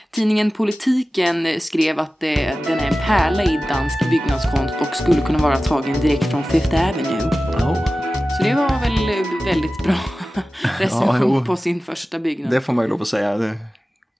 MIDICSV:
0, 0, Header, 1, 7, 480
1, 0, Start_track
1, 0, Tempo, 550459
1, 140, Time_signature, 4, 2, 24, 8
1, 11279, End_track
2, 0, Start_track
2, 0, Title_t, "Analog synth lead"
2, 0, Program_c, 0, 81
2, 2318, Note_on_c, 0, 76, 99
2, 2793, Note_on_c, 0, 78, 102
2, 2806, Note_off_c, 0, 76, 0
2, 3027, Note_on_c, 0, 81, 111
2, 3040, Note_off_c, 0, 78, 0
2, 3263, Note_off_c, 0, 81, 0
2, 3267, Note_on_c, 0, 81, 118
2, 3748, Note_on_c, 0, 76, 96
2, 3761, Note_off_c, 0, 81, 0
2, 3884, Note_on_c, 0, 78, 89
2, 3897, Note_off_c, 0, 76, 0
2, 4839, Note_off_c, 0, 78, 0
2, 6145, Note_on_c, 0, 76, 96
2, 6627, Note_on_c, 0, 78, 104
2, 6640, Note_off_c, 0, 76, 0
2, 7235, Note_off_c, 0, 78, 0
2, 7241, Note_on_c, 0, 78, 101
2, 7590, Note_on_c, 0, 81, 104
2, 7603, Note_off_c, 0, 78, 0
2, 7723, Note_on_c, 0, 83, 109
2, 7736, Note_off_c, 0, 81, 0
2, 9264, Note_off_c, 0, 83, 0
2, 11279, End_track
3, 0, Start_track
3, 0, Title_t, "Tine electric piano"
3, 0, Program_c, 1, 4
3, 2055, Note_on_c, 1, 59, 97
3, 2059, Note_on_c, 1, 66, 96
3, 2060, Note_on_c, 1, 69, 89
3, 2063, Note_on_c, 1, 74, 105
3, 2475, Note_off_c, 1, 59, 0
3, 2477, Note_off_c, 1, 66, 0
3, 2478, Note_off_c, 1, 69, 0
3, 2479, Note_off_c, 1, 74, 0
3, 2674, Note_on_c, 1, 59, 77
3, 2675, Note_on_c, 1, 66, 74
3, 2678, Note_on_c, 1, 69, 65
3, 2681, Note_on_c, 1, 74, 78
3, 3321, Note_off_c, 1, 59, 0
3, 3322, Note_off_c, 1, 66, 0
3, 3324, Note_off_c, 1, 69, 0
3, 3325, Note_off_c, 1, 74, 0
3, 3979, Note_on_c, 1, 59, 82
3, 3981, Note_on_c, 1, 66, 81
3, 3984, Note_on_c, 1, 69, 84
3, 3985, Note_on_c, 1, 74, 100
3, 4226, Note_off_c, 1, 59, 0
3, 4226, Note_off_c, 1, 66, 0
3, 4228, Note_off_c, 1, 69, 0
3, 4229, Note_off_c, 1, 74, 0
3, 4352, Note_on_c, 1, 59, 76
3, 4354, Note_on_c, 1, 66, 72
3, 4358, Note_on_c, 1, 69, 72
3, 4360, Note_on_c, 1, 74, 84
3, 4598, Note_off_c, 1, 59, 0
3, 4599, Note_off_c, 1, 66, 0
3, 4601, Note_off_c, 1, 69, 0
3, 4602, Note_off_c, 1, 74, 0
3, 4700, Note_on_c, 1, 59, 88
3, 4703, Note_on_c, 1, 66, 79
3, 4704, Note_on_c, 1, 69, 79
3, 4708, Note_on_c, 1, 74, 101
3, 5038, Note_off_c, 1, 59, 0
3, 5039, Note_off_c, 1, 66, 0
3, 5040, Note_off_c, 1, 69, 0
3, 5042, Note_off_c, 1, 74, 0
3, 5176, Note_on_c, 1, 59, 103
3, 5179, Note_on_c, 1, 66, 94
3, 5181, Note_on_c, 1, 69, 92
3, 5181, Note_on_c, 1, 81, 74
3, 5184, Note_on_c, 1, 74, 110
3, 5403, Note_off_c, 1, 81, 0
3, 5420, Note_on_c, 1, 78, 77
3, 5516, Note_off_c, 1, 59, 0
3, 5517, Note_off_c, 1, 66, 0
3, 5518, Note_off_c, 1, 69, 0
3, 5520, Note_off_c, 1, 74, 0
3, 5643, Note_off_c, 1, 78, 0
3, 5659, Note_on_c, 1, 59, 99
3, 5662, Note_on_c, 1, 64, 90
3, 5663, Note_on_c, 1, 76, 71
3, 5665, Note_on_c, 1, 68, 85
3, 5666, Note_on_c, 1, 73, 103
3, 5884, Note_off_c, 1, 76, 0
3, 6337, Note_off_c, 1, 59, 0
3, 6338, Note_off_c, 1, 64, 0
3, 6340, Note_off_c, 1, 68, 0
3, 6340, Note_off_c, 1, 73, 0
3, 6516, Note_on_c, 1, 59, 74
3, 6519, Note_on_c, 1, 68, 71
3, 6520, Note_on_c, 1, 64, 67
3, 6522, Note_on_c, 1, 71, 84
3, 7163, Note_off_c, 1, 59, 0
3, 7164, Note_off_c, 1, 64, 0
3, 7164, Note_off_c, 1, 68, 0
3, 7166, Note_off_c, 1, 71, 0
3, 7820, Note_on_c, 1, 59, 88
3, 7822, Note_on_c, 1, 64, 78
3, 7825, Note_on_c, 1, 68, 73
3, 7827, Note_on_c, 1, 73, 101
3, 8066, Note_off_c, 1, 59, 0
3, 8067, Note_off_c, 1, 64, 0
3, 8069, Note_off_c, 1, 68, 0
3, 8070, Note_off_c, 1, 73, 0
3, 8192, Note_on_c, 1, 59, 76
3, 8193, Note_on_c, 1, 64, 74
3, 8195, Note_on_c, 1, 68, 72
3, 8199, Note_on_c, 1, 73, 86
3, 8438, Note_off_c, 1, 59, 0
3, 8438, Note_off_c, 1, 64, 0
3, 8439, Note_off_c, 1, 68, 0
3, 8441, Note_off_c, 1, 73, 0
3, 8538, Note_on_c, 1, 59, 91
3, 8541, Note_on_c, 1, 64, 79
3, 8543, Note_on_c, 1, 68, 82
3, 8545, Note_on_c, 1, 73, 96
3, 8877, Note_off_c, 1, 59, 0
3, 8879, Note_off_c, 1, 64, 0
3, 8880, Note_off_c, 1, 68, 0
3, 8880, Note_off_c, 1, 73, 0
3, 9017, Note_on_c, 1, 59, 105
3, 9017, Note_on_c, 1, 64, 99
3, 9021, Note_on_c, 1, 68, 98
3, 9022, Note_on_c, 1, 73, 112
3, 9356, Note_off_c, 1, 59, 0
3, 9357, Note_off_c, 1, 64, 0
3, 9358, Note_off_c, 1, 68, 0
3, 9359, Note_off_c, 1, 73, 0
3, 9497, Note_on_c, 1, 59, 82
3, 9498, Note_on_c, 1, 64, 75
3, 9502, Note_on_c, 1, 68, 79
3, 9503, Note_on_c, 1, 73, 96
3, 9671, Note_off_c, 1, 59, 0
3, 9672, Note_off_c, 1, 64, 0
3, 9674, Note_off_c, 1, 68, 0
3, 9674, Note_off_c, 1, 73, 0
3, 11279, End_track
4, 0, Start_track
4, 0, Title_t, "Clean electric guitar"
4, 0, Program_c, 2, 27
4, 2191, Note_on_c, 2, 71, 90
4, 2195, Note_on_c, 2, 66, 77
4, 2198, Note_on_c, 2, 62, 70
4, 2201, Note_on_c, 2, 57, 72
4, 2287, Note_off_c, 2, 57, 0
4, 2292, Note_off_c, 2, 62, 0
4, 2294, Note_off_c, 2, 66, 0
4, 2297, Note_on_c, 2, 57, 61
4, 2303, Note_on_c, 2, 62, 59
4, 2305, Note_off_c, 2, 71, 0
4, 2305, Note_on_c, 2, 66, 71
4, 2308, Note_on_c, 2, 73, 72
4, 2412, Note_off_c, 2, 57, 0
4, 2415, Note_off_c, 2, 62, 0
4, 2416, Note_off_c, 2, 66, 0
4, 2418, Note_off_c, 2, 73, 0
4, 3154, Note_on_c, 2, 71, 78
4, 3158, Note_on_c, 2, 66, 73
4, 3161, Note_on_c, 2, 62, 67
4, 3165, Note_on_c, 2, 57, 61
4, 3251, Note_off_c, 2, 57, 0
4, 3254, Note_off_c, 2, 62, 0
4, 3257, Note_off_c, 2, 66, 0
4, 3258, Note_off_c, 2, 71, 0
4, 3637, Note_on_c, 2, 71, 70
4, 3641, Note_on_c, 2, 66, 72
4, 3645, Note_on_c, 2, 62, 69
4, 3649, Note_on_c, 2, 57, 64
4, 3733, Note_off_c, 2, 57, 0
4, 3736, Note_off_c, 2, 62, 0
4, 3739, Note_off_c, 2, 66, 0
4, 3742, Note_off_c, 2, 71, 0
4, 4116, Note_on_c, 2, 71, 79
4, 4121, Note_on_c, 2, 66, 85
4, 4123, Note_on_c, 2, 62, 73
4, 4127, Note_on_c, 2, 57, 65
4, 4207, Note_off_c, 2, 57, 0
4, 4212, Note_off_c, 2, 62, 0
4, 4216, Note_off_c, 2, 66, 0
4, 4218, Note_on_c, 2, 57, 60
4, 4223, Note_on_c, 2, 62, 63
4, 4226, Note_off_c, 2, 71, 0
4, 4227, Note_on_c, 2, 66, 70
4, 4230, Note_on_c, 2, 73, 74
4, 4333, Note_off_c, 2, 57, 0
4, 4335, Note_off_c, 2, 62, 0
4, 4337, Note_off_c, 2, 66, 0
4, 4339, Note_off_c, 2, 73, 0
4, 5077, Note_on_c, 2, 71, 77
4, 5080, Note_on_c, 2, 66, 73
4, 5083, Note_on_c, 2, 62, 67
4, 5087, Note_on_c, 2, 57, 64
4, 5168, Note_off_c, 2, 57, 0
4, 5172, Note_off_c, 2, 62, 0
4, 5174, Note_off_c, 2, 66, 0
4, 5177, Note_off_c, 2, 71, 0
4, 5555, Note_on_c, 2, 71, 69
4, 5559, Note_on_c, 2, 66, 77
4, 5562, Note_on_c, 2, 62, 69
4, 5565, Note_on_c, 2, 57, 67
4, 5658, Note_off_c, 2, 71, 0
4, 5659, Note_off_c, 2, 57, 0
4, 5661, Note_off_c, 2, 62, 0
4, 5664, Note_off_c, 2, 66, 0
4, 6032, Note_on_c, 2, 71, 93
4, 6037, Note_on_c, 2, 68, 83
4, 6040, Note_on_c, 2, 64, 76
4, 6044, Note_on_c, 2, 59, 70
4, 6126, Note_off_c, 2, 59, 0
4, 6132, Note_off_c, 2, 64, 0
4, 6134, Note_off_c, 2, 68, 0
4, 6136, Note_on_c, 2, 59, 73
4, 6142, Note_on_c, 2, 64, 68
4, 6144, Note_off_c, 2, 71, 0
4, 6145, Note_on_c, 2, 68, 66
4, 6148, Note_on_c, 2, 73, 74
4, 6252, Note_off_c, 2, 59, 0
4, 6255, Note_off_c, 2, 64, 0
4, 6256, Note_off_c, 2, 68, 0
4, 6258, Note_off_c, 2, 73, 0
4, 6993, Note_on_c, 2, 71, 77
4, 6997, Note_on_c, 2, 68, 86
4, 7001, Note_on_c, 2, 64, 78
4, 7005, Note_on_c, 2, 59, 68
4, 7088, Note_off_c, 2, 59, 0
4, 7091, Note_off_c, 2, 64, 0
4, 7093, Note_off_c, 2, 68, 0
4, 7096, Note_off_c, 2, 71, 0
4, 7473, Note_on_c, 2, 71, 79
4, 7477, Note_on_c, 2, 68, 72
4, 7481, Note_on_c, 2, 64, 72
4, 7486, Note_on_c, 2, 59, 63
4, 7570, Note_off_c, 2, 59, 0
4, 7574, Note_off_c, 2, 64, 0
4, 7575, Note_off_c, 2, 68, 0
4, 7578, Note_off_c, 2, 71, 0
4, 7953, Note_on_c, 2, 71, 87
4, 7957, Note_on_c, 2, 68, 77
4, 7961, Note_on_c, 2, 64, 71
4, 7964, Note_on_c, 2, 59, 73
4, 8048, Note_off_c, 2, 59, 0
4, 8053, Note_off_c, 2, 64, 0
4, 8055, Note_off_c, 2, 68, 0
4, 8059, Note_on_c, 2, 59, 64
4, 8063, Note_on_c, 2, 64, 60
4, 8066, Note_on_c, 2, 68, 66
4, 8067, Note_off_c, 2, 71, 0
4, 8070, Note_on_c, 2, 73, 64
4, 8173, Note_off_c, 2, 59, 0
4, 8175, Note_off_c, 2, 64, 0
4, 8177, Note_off_c, 2, 68, 0
4, 8179, Note_off_c, 2, 73, 0
4, 8913, Note_on_c, 2, 71, 78
4, 8917, Note_on_c, 2, 68, 82
4, 8921, Note_on_c, 2, 64, 68
4, 8923, Note_on_c, 2, 59, 73
4, 9008, Note_off_c, 2, 59, 0
4, 9012, Note_off_c, 2, 64, 0
4, 9015, Note_off_c, 2, 68, 0
4, 9017, Note_off_c, 2, 71, 0
4, 9390, Note_on_c, 2, 71, 78
4, 9395, Note_on_c, 2, 68, 75
4, 9398, Note_on_c, 2, 64, 77
4, 9401, Note_on_c, 2, 59, 62
4, 9484, Note_off_c, 2, 59, 0
4, 9487, Note_off_c, 2, 64, 0
4, 9490, Note_off_c, 2, 68, 0
4, 9493, Note_off_c, 2, 71, 0
4, 11279, End_track
5, 0, Start_track
5, 0, Title_t, "FM bass"
5, 0, Program_c, 3, 39
5, 2060, Note_on_c, 3, 35, 114
5, 2174, Note_off_c, 3, 35, 0
5, 2435, Note_on_c, 3, 33, 87
5, 2524, Note_off_c, 3, 33, 0
5, 2540, Note_on_c, 3, 35, 90
5, 2779, Note_on_c, 3, 38, 98
5, 2792, Note_off_c, 3, 35, 0
5, 2983, Note_off_c, 3, 38, 0
5, 3257, Note_on_c, 3, 35, 92
5, 3462, Note_off_c, 3, 35, 0
5, 3498, Note_on_c, 3, 47, 101
5, 3613, Note_off_c, 3, 47, 0
5, 3739, Note_on_c, 3, 35, 88
5, 3853, Note_off_c, 3, 35, 0
5, 3874, Note_on_c, 3, 33, 93
5, 3963, Note_off_c, 3, 33, 0
5, 3979, Note_on_c, 3, 35, 111
5, 4093, Note_off_c, 3, 35, 0
5, 4355, Note_on_c, 3, 33, 91
5, 4444, Note_off_c, 3, 33, 0
5, 4460, Note_on_c, 3, 35, 85
5, 4663, Note_off_c, 3, 35, 0
5, 4701, Note_on_c, 3, 38, 92
5, 4904, Note_off_c, 3, 38, 0
5, 5179, Note_on_c, 3, 35, 100
5, 5383, Note_off_c, 3, 35, 0
5, 5420, Note_on_c, 3, 47, 104
5, 5534, Note_off_c, 3, 47, 0
5, 5661, Note_on_c, 3, 37, 105
5, 5774, Note_off_c, 3, 37, 0
5, 5796, Note_on_c, 3, 35, 90
5, 5885, Note_off_c, 3, 35, 0
5, 5901, Note_on_c, 3, 37, 113
5, 6014, Note_off_c, 3, 37, 0
5, 6276, Note_on_c, 3, 35, 89
5, 6364, Note_off_c, 3, 35, 0
5, 6380, Note_on_c, 3, 37, 107
5, 6584, Note_off_c, 3, 37, 0
5, 6620, Note_on_c, 3, 40, 102
5, 6824, Note_off_c, 3, 40, 0
5, 7101, Note_on_c, 3, 37, 92
5, 7304, Note_off_c, 3, 37, 0
5, 7341, Note_on_c, 3, 49, 100
5, 7455, Note_off_c, 3, 49, 0
5, 7580, Note_on_c, 3, 37, 94
5, 7694, Note_off_c, 3, 37, 0
5, 7715, Note_on_c, 3, 35, 85
5, 7804, Note_off_c, 3, 35, 0
5, 7819, Note_on_c, 3, 37, 105
5, 7933, Note_off_c, 3, 37, 0
5, 8196, Note_on_c, 3, 35, 89
5, 8285, Note_off_c, 3, 35, 0
5, 8303, Note_on_c, 3, 37, 106
5, 8505, Note_off_c, 3, 37, 0
5, 8539, Note_on_c, 3, 40, 98
5, 8743, Note_off_c, 3, 40, 0
5, 9023, Note_on_c, 3, 37, 88
5, 9225, Note_off_c, 3, 37, 0
5, 9263, Note_on_c, 3, 49, 89
5, 9375, Note_off_c, 3, 49, 0
5, 9499, Note_on_c, 3, 37, 86
5, 9613, Note_off_c, 3, 37, 0
5, 9633, Note_on_c, 3, 35, 91
5, 9723, Note_off_c, 3, 35, 0
5, 11279, End_track
6, 0, Start_track
6, 0, Title_t, "Muted clean electric guitar strokes"
6, 2057, Note_on_c, 9, 29, 41
6, 2145, Note_off_c, 9, 29, 0
6, 2434, Note_on_c, 9, 29, 56
6, 2522, Note_off_c, 9, 29, 0
6, 2539, Note_on_c, 9, 29, 36
6, 2626, Note_off_c, 9, 29, 0
6, 2673, Note_on_c, 9, 29, 45
6, 2761, Note_off_c, 9, 29, 0
6, 2913, Note_on_c, 9, 29, 49
6, 3000, Note_off_c, 9, 29, 0
6, 3020, Note_on_c, 9, 29, 42
6, 3107, Note_off_c, 9, 29, 0
6, 3261, Note_on_c, 9, 29, 39
6, 3349, Note_off_c, 9, 29, 0
6, 3394, Note_on_c, 9, 29, 52
6, 3482, Note_off_c, 9, 29, 0
6, 3501, Note_on_c, 9, 29, 39
6, 3588, Note_off_c, 9, 29, 0
6, 3744, Note_on_c, 9, 29, 36
6, 3831, Note_off_c, 9, 29, 0
6, 3876, Note_on_c, 9, 29, 51
6, 3964, Note_off_c, 9, 29, 0
6, 3980, Note_on_c, 9, 29, 40
6, 4068, Note_off_c, 9, 29, 0
6, 4355, Note_on_c, 9, 29, 41
6, 4442, Note_off_c, 9, 29, 0
6, 4460, Note_on_c, 9, 29, 43
6, 4547, Note_off_c, 9, 29, 0
6, 4596, Note_on_c, 9, 29, 47
6, 4683, Note_off_c, 9, 29, 0
6, 4838, Note_on_c, 9, 29, 53
6, 4925, Note_off_c, 9, 29, 0
6, 4942, Note_on_c, 9, 29, 46
6, 5030, Note_off_c, 9, 29, 0
6, 5179, Note_on_c, 9, 29, 37
6, 5266, Note_off_c, 9, 29, 0
6, 5314, Note_on_c, 9, 29, 46
6, 5402, Note_off_c, 9, 29, 0
6, 5420, Note_on_c, 9, 29, 41
6, 5507, Note_off_c, 9, 29, 0
6, 5662, Note_on_c, 9, 29, 47
6, 5749, Note_off_c, 9, 29, 0
6, 5795, Note_on_c, 9, 29, 45
6, 5883, Note_off_c, 9, 29, 0
6, 5899, Note_on_c, 9, 29, 40
6, 5986, Note_off_c, 9, 29, 0
6, 6271, Note_on_c, 9, 29, 53
6, 6359, Note_off_c, 9, 29, 0
6, 6378, Note_on_c, 9, 29, 35
6, 6465, Note_off_c, 9, 29, 0
6, 6514, Note_on_c, 9, 29, 47
6, 6602, Note_off_c, 9, 29, 0
6, 6753, Note_on_c, 9, 29, 53
6, 6840, Note_off_c, 9, 29, 0
6, 6860, Note_on_c, 9, 29, 40
6, 6947, Note_off_c, 9, 29, 0
6, 7099, Note_on_c, 9, 29, 51
6, 7186, Note_off_c, 9, 29, 0
6, 7234, Note_on_c, 9, 29, 40
6, 7321, Note_off_c, 9, 29, 0
6, 7339, Note_on_c, 9, 29, 32
6, 7426, Note_off_c, 9, 29, 0
6, 7581, Note_on_c, 9, 29, 45
6, 7668, Note_off_c, 9, 29, 0
6, 7714, Note_on_c, 9, 29, 46
6, 7802, Note_off_c, 9, 29, 0
6, 7819, Note_on_c, 9, 29, 47
6, 7906, Note_off_c, 9, 29, 0
6, 8196, Note_on_c, 9, 29, 45
6, 8283, Note_off_c, 9, 29, 0
6, 8303, Note_on_c, 9, 29, 46
6, 8390, Note_off_c, 9, 29, 0
6, 8434, Note_on_c, 9, 29, 52
6, 8522, Note_off_c, 9, 29, 0
6, 8677, Note_on_c, 9, 29, 45
6, 8764, Note_off_c, 9, 29, 0
6, 8781, Note_on_c, 9, 29, 34
6, 8869, Note_off_c, 9, 29, 0
6, 9018, Note_on_c, 9, 29, 39
6, 9106, Note_off_c, 9, 29, 0
6, 9152, Note_on_c, 9, 29, 49
6, 9239, Note_off_c, 9, 29, 0
6, 9254, Note_on_c, 9, 29, 39
6, 9341, Note_off_c, 9, 29, 0
6, 9494, Note_on_c, 9, 29, 42
6, 9582, Note_off_c, 9, 29, 0
6, 9630, Note_on_c, 9, 29, 36
6, 9717, Note_off_c, 9, 29, 0
6, 11279, End_track
7, 0, Start_track
7, 0, Title_t, "Drums"
7, 139, Note_on_c, 9, 42, 58
7, 226, Note_off_c, 9, 42, 0
7, 620, Note_on_c, 9, 42, 60
7, 707, Note_off_c, 9, 42, 0
7, 1098, Note_on_c, 9, 42, 61
7, 1185, Note_off_c, 9, 42, 0
7, 1579, Note_on_c, 9, 42, 60
7, 1666, Note_off_c, 9, 42, 0
7, 2058, Note_on_c, 9, 42, 83
7, 2059, Note_on_c, 9, 36, 110
7, 2145, Note_off_c, 9, 42, 0
7, 2146, Note_off_c, 9, 36, 0
7, 2196, Note_on_c, 9, 42, 38
7, 2283, Note_off_c, 9, 42, 0
7, 2298, Note_on_c, 9, 42, 71
7, 2385, Note_off_c, 9, 42, 0
7, 2434, Note_on_c, 9, 42, 62
7, 2522, Note_off_c, 9, 42, 0
7, 2541, Note_on_c, 9, 38, 108
7, 2628, Note_off_c, 9, 38, 0
7, 2674, Note_on_c, 9, 42, 34
7, 2761, Note_off_c, 9, 42, 0
7, 2779, Note_on_c, 9, 36, 95
7, 2781, Note_on_c, 9, 42, 73
7, 2867, Note_off_c, 9, 36, 0
7, 2868, Note_off_c, 9, 42, 0
7, 2916, Note_on_c, 9, 42, 56
7, 3003, Note_off_c, 9, 42, 0
7, 3017, Note_on_c, 9, 36, 107
7, 3018, Note_on_c, 9, 42, 84
7, 3105, Note_off_c, 9, 36, 0
7, 3105, Note_off_c, 9, 42, 0
7, 3152, Note_on_c, 9, 42, 37
7, 3239, Note_off_c, 9, 42, 0
7, 3258, Note_on_c, 9, 42, 77
7, 3345, Note_off_c, 9, 42, 0
7, 3392, Note_on_c, 9, 42, 64
7, 3479, Note_off_c, 9, 42, 0
7, 3500, Note_on_c, 9, 38, 109
7, 3587, Note_off_c, 9, 38, 0
7, 3739, Note_on_c, 9, 36, 94
7, 3740, Note_on_c, 9, 46, 67
7, 3826, Note_off_c, 9, 36, 0
7, 3827, Note_off_c, 9, 46, 0
7, 3872, Note_on_c, 9, 42, 49
7, 3874, Note_on_c, 9, 36, 96
7, 3960, Note_off_c, 9, 42, 0
7, 3961, Note_off_c, 9, 36, 0
7, 3976, Note_on_c, 9, 42, 91
7, 3978, Note_on_c, 9, 36, 115
7, 4063, Note_off_c, 9, 42, 0
7, 4066, Note_off_c, 9, 36, 0
7, 4116, Note_on_c, 9, 42, 38
7, 4203, Note_off_c, 9, 42, 0
7, 4219, Note_on_c, 9, 42, 67
7, 4306, Note_off_c, 9, 42, 0
7, 4354, Note_on_c, 9, 42, 61
7, 4442, Note_off_c, 9, 42, 0
7, 4459, Note_on_c, 9, 38, 106
7, 4547, Note_off_c, 9, 38, 0
7, 4700, Note_on_c, 9, 36, 90
7, 4700, Note_on_c, 9, 42, 76
7, 4787, Note_off_c, 9, 36, 0
7, 4787, Note_off_c, 9, 42, 0
7, 4838, Note_on_c, 9, 42, 57
7, 4925, Note_off_c, 9, 42, 0
7, 4939, Note_on_c, 9, 36, 110
7, 4940, Note_on_c, 9, 42, 89
7, 5026, Note_off_c, 9, 36, 0
7, 5027, Note_off_c, 9, 42, 0
7, 5075, Note_on_c, 9, 42, 37
7, 5163, Note_off_c, 9, 42, 0
7, 5181, Note_on_c, 9, 42, 77
7, 5268, Note_off_c, 9, 42, 0
7, 5314, Note_on_c, 9, 42, 64
7, 5401, Note_off_c, 9, 42, 0
7, 5421, Note_on_c, 9, 38, 115
7, 5508, Note_off_c, 9, 38, 0
7, 5663, Note_on_c, 9, 46, 69
7, 5750, Note_off_c, 9, 46, 0
7, 5796, Note_on_c, 9, 36, 92
7, 5796, Note_on_c, 9, 42, 52
7, 5883, Note_off_c, 9, 36, 0
7, 5883, Note_off_c, 9, 42, 0
7, 5901, Note_on_c, 9, 36, 99
7, 5901, Note_on_c, 9, 42, 89
7, 5988, Note_off_c, 9, 36, 0
7, 5988, Note_off_c, 9, 42, 0
7, 6038, Note_on_c, 9, 42, 37
7, 6125, Note_off_c, 9, 42, 0
7, 6140, Note_on_c, 9, 42, 74
7, 6227, Note_off_c, 9, 42, 0
7, 6275, Note_on_c, 9, 42, 64
7, 6362, Note_off_c, 9, 42, 0
7, 6382, Note_on_c, 9, 38, 105
7, 6470, Note_off_c, 9, 38, 0
7, 6621, Note_on_c, 9, 36, 84
7, 6622, Note_on_c, 9, 42, 77
7, 6708, Note_off_c, 9, 36, 0
7, 6709, Note_off_c, 9, 42, 0
7, 6756, Note_on_c, 9, 42, 53
7, 6843, Note_off_c, 9, 42, 0
7, 6858, Note_on_c, 9, 36, 111
7, 6858, Note_on_c, 9, 42, 85
7, 6945, Note_off_c, 9, 36, 0
7, 6945, Note_off_c, 9, 42, 0
7, 6993, Note_on_c, 9, 42, 37
7, 7080, Note_off_c, 9, 42, 0
7, 7100, Note_on_c, 9, 42, 81
7, 7188, Note_off_c, 9, 42, 0
7, 7233, Note_on_c, 9, 42, 64
7, 7320, Note_off_c, 9, 42, 0
7, 7340, Note_on_c, 9, 38, 113
7, 7427, Note_off_c, 9, 38, 0
7, 7474, Note_on_c, 9, 42, 35
7, 7562, Note_off_c, 9, 42, 0
7, 7580, Note_on_c, 9, 36, 87
7, 7581, Note_on_c, 9, 46, 70
7, 7667, Note_off_c, 9, 36, 0
7, 7668, Note_off_c, 9, 46, 0
7, 7714, Note_on_c, 9, 42, 51
7, 7715, Note_on_c, 9, 36, 87
7, 7801, Note_off_c, 9, 42, 0
7, 7802, Note_off_c, 9, 36, 0
7, 7819, Note_on_c, 9, 36, 110
7, 7819, Note_on_c, 9, 42, 82
7, 7906, Note_off_c, 9, 36, 0
7, 7906, Note_off_c, 9, 42, 0
7, 7956, Note_on_c, 9, 42, 35
7, 8043, Note_off_c, 9, 42, 0
7, 8058, Note_on_c, 9, 42, 73
7, 8145, Note_off_c, 9, 42, 0
7, 8196, Note_on_c, 9, 42, 64
7, 8283, Note_off_c, 9, 42, 0
7, 8301, Note_on_c, 9, 38, 109
7, 8388, Note_off_c, 9, 38, 0
7, 8434, Note_on_c, 9, 42, 36
7, 8521, Note_off_c, 9, 42, 0
7, 8539, Note_on_c, 9, 36, 96
7, 8540, Note_on_c, 9, 42, 74
7, 8626, Note_off_c, 9, 36, 0
7, 8627, Note_off_c, 9, 42, 0
7, 8675, Note_on_c, 9, 42, 55
7, 8762, Note_off_c, 9, 42, 0
7, 8777, Note_on_c, 9, 36, 105
7, 8777, Note_on_c, 9, 42, 88
7, 8864, Note_off_c, 9, 36, 0
7, 8864, Note_off_c, 9, 42, 0
7, 9017, Note_on_c, 9, 42, 78
7, 9105, Note_off_c, 9, 42, 0
7, 9151, Note_on_c, 9, 42, 63
7, 9238, Note_off_c, 9, 42, 0
7, 9259, Note_on_c, 9, 38, 53
7, 9346, Note_off_c, 9, 38, 0
7, 9500, Note_on_c, 9, 38, 87
7, 9587, Note_off_c, 9, 38, 0
7, 9635, Note_on_c, 9, 38, 88
7, 9722, Note_off_c, 9, 38, 0
7, 11279, End_track
0, 0, End_of_file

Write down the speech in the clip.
Tidningen Politiken skrev att det, den är en pärla i dansk byggnadskonst och skulle kunna vara tagen direkt från Fifth Avenue. Oh, Så det var väl väldigt bra recension jo. på sin första byggnad. det får man ju lov att säga.